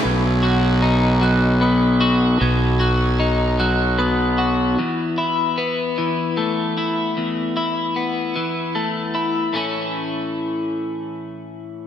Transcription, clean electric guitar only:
X:1
M:6/8
L:1/8
Q:3/8=50
K:Bmix
V:1 name="Clean electric guitar"
B,, F D F, B, F | B,, F D F, B, F | E,, E B, E, A, E | E,, E B, E, A, E |
[A,,E,A,CE]6 |]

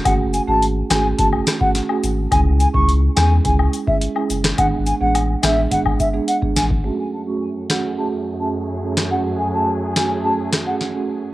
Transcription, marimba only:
X:1
M:4/4
L:1/16
Q:1/4=106
K:F#m
V:1 name="Marimba"
[A,CFG]3 [A,CFG]3 [A,CFG]2 [A,CFG] z2 [A,CFG] z [A,CFG] z2 | [G,CEG]3 [G,CEG]3 [G,CEG]2 [G,CEG] z2 [G,CEG] z [G,CEG] z2 | [G,B,DG]3 [G,B,DG]3 [G,B,DG]2 [G,B,DG] z2 [G,B,DG] z [G,B,DG] z2 | [A,CFG]3 [A,CFG]3 [A,CFG]2 [A,CFG] z2 [A,CFG] z2 [A,CFG] z |
[A,CFG]3 [A,CFG]3 [A,CFG]2 [A,CFG] z2 [A,CFG] z [A,CFG] z2 |]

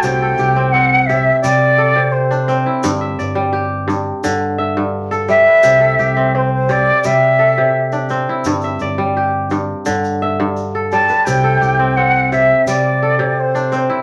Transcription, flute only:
X:1
M:4/4
L:1/16
Q:1/4=86
K:C
V:1 name="Flute"
g4 ^f2 e2 d4 c3 z | z12 z2 e2- | e4 c/2 c/2 c d2 e6 z2 | z12 z2 a2 |
g4 ^f2 e2 d4 c3 z |]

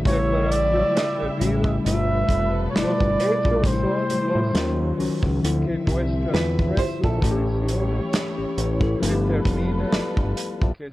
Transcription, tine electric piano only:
X:1
M:4/4
L:1/16
Q:"Swing 16ths" 1/4=67
K:Am
V:1 name="Tine electric piano"
z16 | z16 | z4 z [^CG] [EB] [EA]2 z3 [Ad]2 [Bf] [ea] |]
V:2 name="Tine electric piano"
[^C,G,A,E]4- [C,G,A,E] z [C,G,A,^C]2 [B,,G,A,EF]4 [B,,G,A,E]4 | [C,G,A,DE]4 [_E,_G,_DF]2 [E,G,D_G]2 [=D,=E,F,CE]4 [D,CEF]4 | [E,A,^C^FG]4- [E,A,CFG] z3 [=F,A,B,^FG]4 z4 |]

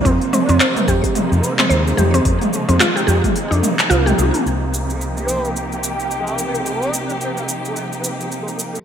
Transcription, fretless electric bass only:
X:1
M:4/4
L:1/16
Q:"Swing 16ths" 1/4=109
K:Cm
V:1 name="Fretless electric bass" clef=bass
F,, z2 F,, z2 F,, z2 F,, z2 E,, z F,, z | F,, z2 F,, z2 F,, z2 F,, z2 C,, z C,, z | C,,16- | C,,16 |]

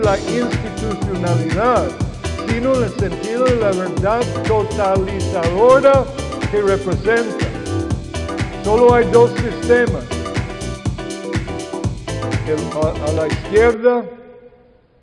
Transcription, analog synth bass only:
X:1
M:4/4
L:1/16
Q:"Swing 16ths" 1/4=122
K:Em
V:1 name="Analog synth bass" clef=bass
E,,2 E,, E,,, E,,,2 B,,, z G,, B,,, B,, z3 E,, z | z E,, E,, z E,,,2 B,,, z6 E,,, z2 | A,,,2 A,,, A,, A,,2 E,, z C,, E,, F,, z3 D,, z | z D,, D,, z D,,,2 A,,, z6 D,,, G,, D,, |
E,,2 E,, z E,,,2 B,,, z G,, B,,, B,, z3 E,, z | z E,, E,, E,,, E,,,2 B,,, z6 E,,, z2 | A,,,2 A,,, A,, A,,2 E,, z C,, E,, F,, z3 D,, z |]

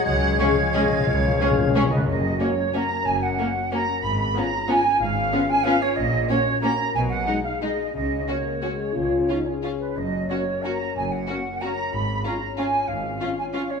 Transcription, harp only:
X:1
M:3/4
L:1/16
Q:1/4=182
K:F#
V:1 name="Harp"
[C,G,Gg] C G C c g c g c G C G, | C, C G C c g c g c G C G, | F,,2 A,2 C2 F2 A2 C2 | F,,2 A,2 C2 F2 A2 C2 |
G,,2 B,2 C2 E2 B2 C2 | G,,2 B,2 C2 E2 B2 C2 | A,,2 A,2 C2 F2 A2 C2 | B,,2 G,2 D2 G2 D2 G,2 |
C,2 G,2 F2 G2 F2 G,2 | C,2 C2 E2 G2 c2 E2 | F,,2 C2 F2 A2 c2 F2 | F,,2 C2 F2 A2 c2 F2 |
G,,2 C2 E2 c2 E2 C2 | G,,2 G,2 E2 c2 E2 C2 |]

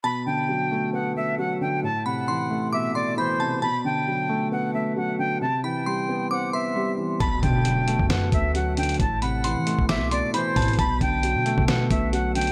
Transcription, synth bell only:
X:1
M:4/4
L:1/8
Q:1/4=134
K:Bphr
V:1 name="Synth bell"
a8 | z b c'2 d' c' b a | a8 | z b c'2 d' c'3 |
a8 | z b c'2 d' c' b a | a8 |]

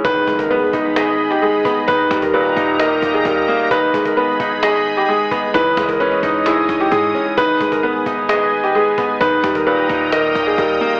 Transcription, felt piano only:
X:1
M:4/4
L:1/8
Q:1/4=131
K:G#m
V:1 name="Felt piano"
D, G, B, D d2 G, B, | D, =G, A,, D d2 G, A, | D, G, B, D d2 G, B, | E, G, C D E2 G, C |
D, G, B, D d2 G, B, | D, =G, A,, D d2 G, A, |]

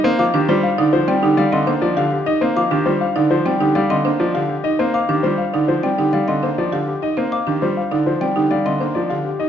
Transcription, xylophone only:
X:1
M:4/4
L:1/16
Q:1/4=101
K:Cdor
V:1 name="Xylophone"
z d' z4 z g z f c' z4 z | z d' z4 z g z f c' z4 z | z d' z4 z g z f c' z4 z | z d' z4 z g z f c' z4 z |]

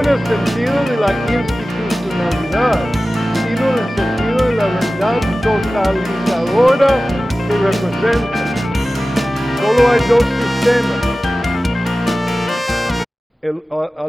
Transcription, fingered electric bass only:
X:1
M:7/8
L:1/16
Q:1/4=145
K:Bblyd
V:1 name="Fingered electric bass" clef=bass
B,,,8 z2 B,,2 B,,,2 | B,,,8 B,,, z D,,2 B,,2 | A,,,8 z2 A,,2 A,,,2 | A,,,8 A,,, z A,,,2 A,,2 |
B,,,8 z2 B,,2 B,,,2 | B,,,8 B,,, z D,,2 B,,,2 | C,,8 z2 C,2 C,,2 | C,,8 C,, z F,,2 F,,2 |
B,,,8 z2 B,,2 B,,,2 |]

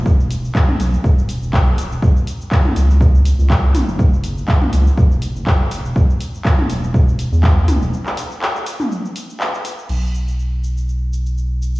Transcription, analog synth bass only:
X:1
M:4/4
L:1/16
Q:"Swing 16ths" 1/4=122
K:F#phr
V:1 name="Analog synth bass" clef=bass
E,,,4 z2 B,,, z D,,,2 E,,, E,,, B,,,2 D,,, E,,, | F,,, z4 z C,,4- C,, C,,3 B,,, F,,,- | F,,,4 z2 C,, z E,,,2 F,,, F,,,3 F,,, E,,, | A,,, z4 z E,,,4- E,,, E,,3 C,, E,,, |
z16 | B,,,16 |]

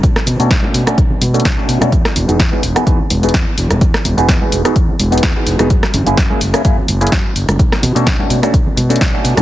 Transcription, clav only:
X:1
M:4/4
L:1/16
Q:"Swing 16ths" 1/4=127
K:E
V:1 name="Clav"
z3 [A,C=DF]2 [A,CDF]2 [A,CDF] z3 [A,CDF]2 [A,CDF]2 [A,CDF] | z3 [B,DFG] z [B,DFG] z [B,DFG] [B,DFG] z2 [B,DFG] z4 | z3 [B,DFG]2 [B,DFG]2 [B,DFG] z3 [B,DFG]2 [B,DFG]2 [B,DFG] | z3 [^A,CEG] z [A,CEG] z [A,CEG] [A,CEG] z2 [A,CEG] z4 |
z3 [A,C=DF]2 [A,CDF]2 [A,CDF] z3 [A,CDF]2 [A,CDF]2 [A,CDF] |]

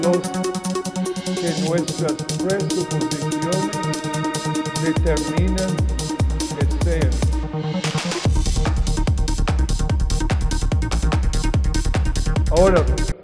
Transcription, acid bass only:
X:1
M:4/4
L:1/16
Q:1/4=146
K:Ebm
V:1 name="Acid bass" clef=bass
G, G G, G, G G, G, G G, G, G G, G, G G, G, | E, E E, E, E E, E, E E, E, E E, E, E E, E, | E E, E, E E, E, E E, E, E E, E, E E, E, E | E, E, E E, E, E E, E, E E, E, E E, E, E E, |
E, E E, E, E E, E, E E, E, E, G, E, E, F, F | E, E E, E, E E, E, E E, E, E E, E, E E, E, | E E, E, E E, E, E E, E, E E, E, E E, E, E | E, E, E E, E, E E, E, E E, E, E E, E, E E, |]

